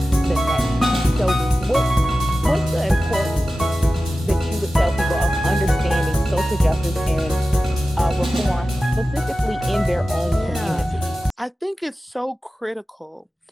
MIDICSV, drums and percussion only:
0, 0, Header, 1, 2, 480
1, 0, Start_track
1, 0, Key_signature, 5, "major"
1, 0, Tempo, 463679
1, 1086, Time_signature, 4, 2, 24, 8
1, 11701, End_track
2, 0, Start_track
2, 0, Title_t, "Drums"
2, 10, Note_on_c, 9, 42, 60
2, 14, Note_on_c, 9, 82, 31
2, 113, Note_off_c, 9, 42, 0
2, 117, Note_off_c, 9, 82, 0
2, 126, Note_on_c, 9, 42, 59
2, 127, Note_on_c, 9, 36, 109
2, 133, Note_on_c, 9, 82, 106
2, 229, Note_off_c, 9, 42, 0
2, 231, Note_off_c, 9, 36, 0
2, 237, Note_off_c, 9, 82, 0
2, 249, Note_on_c, 9, 37, 88
2, 353, Note_off_c, 9, 37, 0
2, 365, Note_on_c, 9, 42, 81
2, 370, Note_on_c, 9, 82, 91
2, 468, Note_off_c, 9, 42, 0
2, 474, Note_off_c, 9, 82, 0
2, 488, Note_on_c, 9, 42, 56
2, 491, Note_on_c, 9, 82, 30
2, 592, Note_off_c, 9, 42, 0
2, 594, Note_off_c, 9, 82, 0
2, 603, Note_on_c, 9, 82, 104
2, 607, Note_on_c, 9, 36, 84
2, 609, Note_on_c, 9, 38, 61
2, 707, Note_off_c, 9, 82, 0
2, 710, Note_off_c, 9, 36, 0
2, 713, Note_off_c, 9, 38, 0
2, 842, Note_on_c, 9, 38, 99
2, 848, Note_on_c, 9, 82, 76
2, 946, Note_off_c, 9, 38, 0
2, 952, Note_off_c, 9, 82, 0
2, 964, Note_on_c, 9, 38, 92
2, 970, Note_on_c, 9, 82, 31
2, 1068, Note_off_c, 9, 38, 0
2, 1074, Note_off_c, 9, 82, 0
2, 1082, Note_on_c, 9, 42, 60
2, 1083, Note_on_c, 9, 36, 114
2, 1087, Note_on_c, 9, 82, 103
2, 1185, Note_off_c, 9, 42, 0
2, 1187, Note_off_c, 9, 36, 0
2, 1191, Note_off_c, 9, 82, 0
2, 1203, Note_on_c, 9, 37, 89
2, 1306, Note_off_c, 9, 37, 0
2, 1320, Note_on_c, 9, 82, 84
2, 1324, Note_on_c, 9, 42, 88
2, 1423, Note_off_c, 9, 82, 0
2, 1427, Note_off_c, 9, 42, 0
2, 1440, Note_on_c, 9, 42, 63
2, 1543, Note_off_c, 9, 42, 0
2, 1560, Note_on_c, 9, 42, 66
2, 1561, Note_on_c, 9, 36, 86
2, 1562, Note_on_c, 9, 82, 101
2, 1663, Note_off_c, 9, 42, 0
2, 1665, Note_off_c, 9, 36, 0
2, 1665, Note_off_c, 9, 82, 0
2, 1684, Note_on_c, 9, 37, 83
2, 1687, Note_on_c, 9, 82, 30
2, 1787, Note_off_c, 9, 37, 0
2, 1790, Note_off_c, 9, 82, 0
2, 1799, Note_on_c, 9, 42, 81
2, 1802, Note_on_c, 9, 82, 78
2, 1903, Note_off_c, 9, 42, 0
2, 1906, Note_off_c, 9, 82, 0
2, 1923, Note_on_c, 9, 42, 67
2, 2026, Note_off_c, 9, 42, 0
2, 2037, Note_on_c, 9, 42, 65
2, 2041, Note_on_c, 9, 36, 113
2, 2041, Note_on_c, 9, 82, 99
2, 2140, Note_off_c, 9, 42, 0
2, 2144, Note_off_c, 9, 36, 0
2, 2145, Note_off_c, 9, 82, 0
2, 2162, Note_on_c, 9, 37, 85
2, 2265, Note_off_c, 9, 37, 0
2, 2278, Note_on_c, 9, 42, 87
2, 2282, Note_on_c, 9, 82, 82
2, 2381, Note_off_c, 9, 42, 0
2, 2386, Note_off_c, 9, 82, 0
2, 2404, Note_on_c, 9, 42, 66
2, 2507, Note_off_c, 9, 42, 0
2, 2521, Note_on_c, 9, 42, 66
2, 2522, Note_on_c, 9, 36, 83
2, 2523, Note_on_c, 9, 82, 91
2, 2625, Note_off_c, 9, 42, 0
2, 2626, Note_off_c, 9, 36, 0
2, 2627, Note_off_c, 9, 82, 0
2, 2640, Note_on_c, 9, 37, 82
2, 2744, Note_off_c, 9, 37, 0
2, 2758, Note_on_c, 9, 42, 92
2, 2761, Note_on_c, 9, 82, 66
2, 2862, Note_off_c, 9, 42, 0
2, 2865, Note_off_c, 9, 82, 0
2, 2880, Note_on_c, 9, 42, 68
2, 2984, Note_off_c, 9, 42, 0
2, 2998, Note_on_c, 9, 42, 67
2, 3001, Note_on_c, 9, 36, 109
2, 3001, Note_on_c, 9, 82, 95
2, 3101, Note_off_c, 9, 42, 0
2, 3104, Note_off_c, 9, 82, 0
2, 3105, Note_off_c, 9, 36, 0
2, 3122, Note_on_c, 9, 37, 83
2, 3225, Note_off_c, 9, 37, 0
2, 3237, Note_on_c, 9, 42, 93
2, 3237, Note_on_c, 9, 82, 80
2, 3341, Note_off_c, 9, 42, 0
2, 3341, Note_off_c, 9, 82, 0
2, 3364, Note_on_c, 9, 42, 62
2, 3467, Note_off_c, 9, 42, 0
2, 3481, Note_on_c, 9, 36, 86
2, 3481, Note_on_c, 9, 42, 63
2, 3482, Note_on_c, 9, 82, 92
2, 3584, Note_off_c, 9, 42, 0
2, 3585, Note_off_c, 9, 36, 0
2, 3586, Note_off_c, 9, 82, 0
2, 3598, Note_on_c, 9, 82, 29
2, 3600, Note_on_c, 9, 37, 89
2, 3702, Note_off_c, 9, 82, 0
2, 3704, Note_off_c, 9, 37, 0
2, 3720, Note_on_c, 9, 82, 80
2, 3722, Note_on_c, 9, 42, 86
2, 3824, Note_off_c, 9, 82, 0
2, 3825, Note_off_c, 9, 42, 0
2, 3849, Note_on_c, 9, 42, 69
2, 3953, Note_off_c, 9, 42, 0
2, 3958, Note_on_c, 9, 82, 101
2, 3962, Note_on_c, 9, 36, 110
2, 3962, Note_on_c, 9, 42, 60
2, 4062, Note_off_c, 9, 82, 0
2, 4066, Note_off_c, 9, 36, 0
2, 4066, Note_off_c, 9, 42, 0
2, 4083, Note_on_c, 9, 37, 81
2, 4186, Note_off_c, 9, 37, 0
2, 4197, Note_on_c, 9, 82, 82
2, 4203, Note_on_c, 9, 42, 79
2, 4300, Note_off_c, 9, 82, 0
2, 4306, Note_off_c, 9, 42, 0
2, 4324, Note_on_c, 9, 42, 61
2, 4428, Note_off_c, 9, 42, 0
2, 4438, Note_on_c, 9, 82, 99
2, 4441, Note_on_c, 9, 36, 82
2, 4443, Note_on_c, 9, 42, 58
2, 4542, Note_off_c, 9, 82, 0
2, 4544, Note_off_c, 9, 36, 0
2, 4547, Note_off_c, 9, 42, 0
2, 4561, Note_on_c, 9, 37, 81
2, 4664, Note_off_c, 9, 37, 0
2, 4676, Note_on_c, 9, 82, 82
2, 4677, Note_on_c, 9, 42, 84
2, 4780, Note_off_c, 9, 82, 0
2, 4781, Note_off_c, 9, 42, 0
2, 4803, Note_on_c, 9, 42, 59
2, 4907, Note_off_c, 9, 42, 0
2, 4914, Note_on_c, 9, 82, 100
2, 4919, Note_on_c, 9, 36, 113
2, 4919, Note_on_c, 9, 42, 61
2, 5018, Note_off_c, 9, 82, 0
2, 5022, Note_off_c, 9, 36, 0
2, 5022, Note_off_c, 9, 42, 0
2, 5040, Note_on_c, 9, 37, 85
2, 5143, Note_off_c, 9, 37, 0
2, 5155, Note_on_c, 9, 42, 88
2, 5155, Note_on_c, 9, 82, 85
2, 5259, Note_off_c, 9, 42, 0
2, 5259, Note_off_c, 9, 82, 0
2, 5279, Note_on_c, 9, 42, 64
2, 5383, Note_off_c, 9, 42, 0
2, 5397, Note_on_c, 9, 82, 106
2, 5398, Note_on_c, 9, 36, 91
2, 5399, Note_on_c, 9, 42, 58
2, 5501, Note_off_c, 9, 82, 0
2, 5502, Note_off_c, 9, 36, 0
2, 5503, Note_off_c, 9, 42, 0
2, 5518, Note_on_c, 9, 37, 88
2, 5521, Note_on_c, 9, 82, 31
2, 5621, Note_off_c, 9, 37, 0
2, 5624, Note_off_c, 9, 82, 0
2, 5633, Note_on_c, 9, 82, 84
2, 5637, Note_on_c, 9, 42, 83
2, 5737, Note_off_c, 9, 82, 0
2, 5740, Note_off_c, 9, 42, 0
2, 5758, Note_on_c, 9, 42, 64
2, 5862, Note_off_c, 9, 42, 0
2, 5875, Note_on_c, 9, 82, 108
2, 5876, Note_on_c, 9, 36, 104
2, 5877, Note_on_c, 9, 42, 58
2, 5979, Note_off_c, 9, 82, 0
2, 5980, Note_off_c, 9, 36, 0
2, 5980, Note_off_c, 9, 42, 0
2, 5997, Note_on_c, 9, 37, 80
2, 6100, Note_off_c, 9, 37, 0
2, 6115, Note_on_c, 9, 82, 87
2, 6117, Note_on_c, 9, 42, 86
2, 6219, Note_off_c, 9, 82, 0
2, 6220, Note_off_c, 9, 42, 0
2, 6238, Note_on_c, 9, 42, 67
2, 6342, Note_off_c, 9, 42, 0
2, 6354, Note_on_c, 9, 42, 65
2, 6355, Note_on_c, 9, 36, 89
2, 6356, Note_on_c, 9, 82, 106
2, 6457, Note_off_c, 9, 42, 0
2, 6458, Note_off_c, 9, 36, 0
2, 6460, Note_off_c, 9, 82, 0
2, 6476, Note_on_c, 9, 37, 81
2, 6580, Note_off_c, 9, 37, 0
2, 6593, Note_on_c, 9, 82, 78
2, 6598, Note_on_c, 9, 42, 93
2, 6696, Note_off_c, 9, 82, 0
2, 6701, Note_off_c, 9, 42, 0
2, 6719, Note_on_c, 9, 42, 67
2, 6823, Note_off_c, 9, 42, 0
2, 6834, Note_on_c, 9, 36, 118
2, 6835, Note_on_c, 9, 42, 64
2, 6836, Note_on_c, 9, 82, 107
2, 6938, Note_off_c, 9, 36, 0
2, 6939, Note_off_c, 9, 42, 0
2, 6940, Note_off_c, 9, 82, 0
2, 6958, Note_on_c, 9, 37, 84
2, 6958, Note_on_c, 9, 82, 31
2, 7061, Note_off_c, 9, 37, 0
2, 7061, Note_off_c, 9, 82, 0
2, 7072, Note_on_c, 9, 42, 96
2, 7079, Note_on_c, 9, 82, 86
2, 7175, Note_off_c, 9, 42, 0
2, 7182, Note_off_c, 9, 82, 0
2, 7197, Note_on_c, 9, 42, 67
2, 7301, Note_off_c, 9, 42, 0
2, 7311, Note_on_c, 9, 42, 66
2, 7313, Note_on_c, 9, 36, 86
2, 7317, Note_on_c, 9, 82, 98
2, 7415, Note_off_c, 9, 42, 0
2, 7417, Note_off_c, 9, 36, 0
2, 7420, Note_off_c, 9, 82, 0
2, 7435, Note_on_c, 9, 37, 87
2, 7442, Note_on_c, 9, 82, 30
2, 7539, Note_off_c, 9, 37, 0
2, 7545, Note_off_c, 9, 82, 0
2, 7555, Note_on_c, 9, 42, 84
2, 7557, Note_on_c, 9, 82, 78
2, 7658, Note_off_c, 9, 42, 0
2, 7661, Note_off_c, 9, 82, 0
2, 7677, Note_on_c, 9, 42, 70
2, 7679, Note_on_c, 9, 82, 28
2, 7781, Note_off_c, 9, 42, 0
2, 7783, Note_off_c, 9, 82, 0
2, 7794, Note_on_c, 9, 36, 106
2, 7797, Note_on_c, 9, 42, 65
2, 7797, Note_on_c, 9, 82, 102
2, 7898, Note_off_c, 9, 36, 0
2, 7900, Note_off_c, 9, 82, 0
2, 7901, Note_off_c, 9, 42, 0
2, 7913, Note_on_c, 9, 37, 83
2, 8017, Note_off_c, 9, 37, 0
2, 8035, Note_on_c, 9, 42, 87
2, 8043, Note_on_c, 9, 82, 79
2, 8139, Note_off_c, 9, 42, 0
2, 8146, Note_off_c, 9, 82, 0
2, 8156, Note_on_c, 9, 42, 62
2, 8161, Note_on_c, 9, 82, 28
2, 8260, Note_off_c, 9, 42, 0
2, 8265, Note_off_c, 9, 82, 0
2, 8271, Note_on_c, 9, 42, 63
2, 8273, Note_on_c, 9, 82, 88
2, 8274, Note_on_c, 9, 36, 83
2, 8374, Note_off_c, 9, 42, 0
2, 8377, Note_off_c, 9, 82, 0
2, 8378, Note_off_c, 9, 36, 0
2, 8391, Note_on_c, 9, 37, 83
2, 8495, Note_off_c, 9, 37, 0
2, 8509, Note_on_c, 9, 38, 71
2, 8520, Note_on_c, 9, 82, 74
2, 8612, Note_off_c, 9, 38, 0
2, 8623, Note_off_c, 9, 82, 0
2, 8630, Note_on_c, 9, 38, 93
2, 8643, Note_on_c, 9, 82, 28
2, 8734, Note_off_c, 9, 38, 0
2, 8747, Note_off_c, 9, 82, 0
2, 8751, Note_on_c, 9, 42, 52
2, 8754, Note_on_c, 9, 36, 97
2, 8758, Note_on_c, 9, 82, 58
2, 8854, Note_off_c, 9, 42, 0
2, 8858, Note_off_c, 9, 36, 0
2, 8861, Note_off_c, 9, 82, 0
2, 8995, Note_on_c, 9, 37, 75
2, 8995, Note_on_c, 9, 42, 72
2, 9002, Note_on_c, 9, 82, 80
2, 9099, Note_off_c, 9, 37, 0
2, 9099, Note_off_c, 9, 42, 0
2, 9105, Note_off_c, 9, 82, 0
2, 9117, Note_on_c, 9, 42, 55
2, 9221, Note_off_c, 9, 42, 0
2, 9239, Note_on_c, 9, 36, 72
2, 9240, Note_on_c, 9, 42, 53
2, 9240, Note_on_c, 9, 82, 66
2, 9342, Note_off_c, 9, 36, 0
2, 9343, Note_off_c, 9, 42, 0
2, 9344, Note_off_c, 9, 82, 0
2, 9478, Note_on_c, 9, 42, 67
2, 9486, Note_on_c, 9, 82, 83
2, 9581, Note_off_c, 9, 42, 0
2, 9590, Note_off_c, 9, 82, 0
2, 9596, Note_on_c, 9, 42, 55
2, 9699, Note_off_c, 9, 42, 0
2, 9716, Note_on_c, 9, 42, 53
2, 9720, Note_on_c, 9, 36, 90
2, 9729, Note_on_c, 9, 82, 69
2, 9819, Note_off_c, 9, 42, 0
2, 9824, Note_off_c, 9, 36, 0
2, 9832, Note_off_c, 9, 82, 0
2, 9960, Note_on_c, 9, 37, 72
2, 9960, Note_on_c, 9, 42, 69
2, 9971, Note_on_c, 9, 82, 91
2, 10063, Note_off_c, 9, 37, 0
2, 10063, Note_off_c, 9, 42, 0
2, 10074, Note_off_c, 9, 82, 0
2, 10079, Note_on_c, 9, 42, 52
2, 10182, Note_off_c, 9, 42, 0
2, 10197, Note_on_c, 9, 42, 58
2, 10201, Note_on_c, 9, 36, 72
2, 10210, Note_on_c, 9, 82, 70
2, 10300, Note_off_c, 9, 42, 0
2, 10305, Note_off_c, 9, 36, 0
2, 10314, Note_off_c, 9, 82, 0
2, 10436, Note_on_c, 9, 42, 78
2, 10454, Note_on_c, 9, 82, 91
2, 10539, Note_off_c, 9, 42, 0
2, 10557, Note_off_c, 9, 82, 0
2, 10559, Note_on_c, 9, 42, 59
2, 10574, Note_on_c, 9, 82, 28
2, 10662, Note_off_c, 9, 42, 0
2, 10677, Note_off_c, 9, 82, 0
2, 10680, Note_on_c, 9, 42, 57
2, 10683, Note_on_c, 9, 36, 96
2, 10688, Note_on_c, 9, 82, 69
2, 10784, Note_off_c, 9, 42, 0
2, 10787, Note_off_c, 9, 36, 0
2, 10791, Note_off_c, 9, 82, 0
2, 10922, Note_on_c, 9, 37, 77
2, 10922, Note_on_c, 9, 42, 78
2, 10924, Note_on_c, 9, 82, 99
2, 11025, Note_off_c, 9, 37, 0
2, 11025, Note_off_c, 9, 42, 0
2, 11028, Note_off_c, 9, 82, 0
2, 11041, Note_on_c, 9, 42, 61
2, 11048, Note_on_c, 9, 82, 28
2, 11145, Note_off_c, 9, 42, 0
2, 11151, Note_off_c, 9, 82, 0
2, 11163, Note_on_c, 9, 82, 78
2, 11164, Note_on_c, 9, 42, 58
2, 11166, Note_on_c, 9, 36, 73
2, 11266, Note_off_c, 9, 82, 0
2, 11268, Note_off_c, 9, 42, 0
2, 11269, Note_off_c, 9, 36, 0
2, 11405, Note_on_c, 9, 82, 99
2, 11408, Note_on_c, 9, 42, 73
2, 11509, Note_off_c, 9, 82, 0
2, 11511, Note_off_c, 9, 42, 0
2, 11533, Note_on_c, 9, 42, 60
2, 11637, Note_off_c, 9, 42, 0
2, 11645, Note_on_c, 9, 82, 75
2, 11649, Note_on_c, 9, 36, 92
2, 11655, Note_on_c, 9, 42, 57
2, 11701, Note_off_c, 9, 36, 0
2, 11701, Note_off_c, 9, 42, 0
2, 11701, Note_off_c, 9, 82, 0
2, 11701, End_track
0, 0, End_of_file